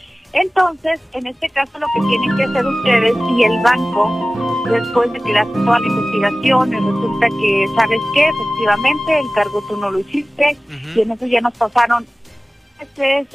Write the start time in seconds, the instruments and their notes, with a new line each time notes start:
1.84 tin whistle A#5
1.94 steel-string acoustic guitar C3 D#3 G3 C4 D#4
2.00 tin whistle D6
2.04 tin whistle C6
2.10 steel-string acoustic guitar G3 C4 D#4
2.24 steel-string acoustic guitar C3 D#3 G3 C4 D#4, tin whistle A6
2.31 tin whistle F6
2.40 steel-string acoustic guitar G3 C4 D#4
2.53 steel-string acoustic guitar D#3 G3 C4 D#4, tin whistle D#6
2.70 steel-string acoustic guitar G3 C4 D#4
2.83 steel-string acoustic guitar C3 D#3 G3 C4 D#4, tin whistle D6
2.99 steel-string acoustic guitar G3 C4 D#4
3.14 steel-string acoustic guitar F3 A3 C4 F4, tin whistle D6
3.20 tin whistle C6
3.30 steel-string acoustic guitar A3 C4 F4
3.43 steel-string acoustic guitar F3 A3 C4 F4, tin whistle A5
3.59 steel-string acoustic guitar A3 C4 F4
3.73 steel-string acoustic guitar F3 A3 C4 F4, tin whistle C6
3.90 steel-string acoustic guitar A3 C4 F4, tin whistle A#5
4.04 steel-string acoustic guitar F3 A3 C4 F4, tin whistle C6
4.21 steel-string acoustic guitar A3 C4 F4, tin whistle A#5
4.34 steel-string acoustic guitar A#2 D3 A#3 C4 F4, tin whistle D6
4.41 tin whistle C6
4.49 steel-string acoustic guitar A#3 C4 F4
4.64 steel-string acoustic guitar A#2 D3 A#3 C4 F4, tin whistle A6
4.69 tin whistle F6
4.79 steel-string acoustic guitar A#3 C4 F4
4.93 steel-string acoustic guitar D3 A#3 C4 F4, tin whistle D6
5.10 steel-string acoustic guitar A#3 C4 F4
5.23 steel-string acoustic guitar A#2 D3 A#3 C4 F4, tin whistle C6
5.40 steel-string acoustic guitar A#3 C4 F4, tin whistle D6
5.54 steel-string acoustic guitar C3 D#3 G3 C4 D#4, tin whistle D#6
5.70 steel-string acoustic guitar C4 D#4
5.84 steel-string acoustic guitar C3 D#3 G3 C4 D#4
6.00 steel-string acoustic guitar G3 C4 D#4
6.12 steel-string acoustic guitar D#3 G3 C4 D#4
6.30 steel-string acoustic guitar G3 C4 D#4
6.43 steel-string acoustic guitar C3 D#3 G3 C4 D#4
6.59 steel-string acoustic guitar G3 C4 D#4
6.70 steel-string acoustic guitar C3 D#3, tin whistle C6
6.77 steel-string acoustic guitar G3 C4
6.83 steel-string acoustic guitar D#4
6.90 tin whistle D6
6.95 tin whistle C6
7.07 tin whistle A#5
7.12 tin whistle C6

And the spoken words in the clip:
Entonces, en este caso lo que tienen que hacer ustedes y el banco, después de que le hace toda la investigación y resulta que, ¿sabes qué? Efectivamente, el cargo tú no lo hiciste y en eso ya nos pasaron meses,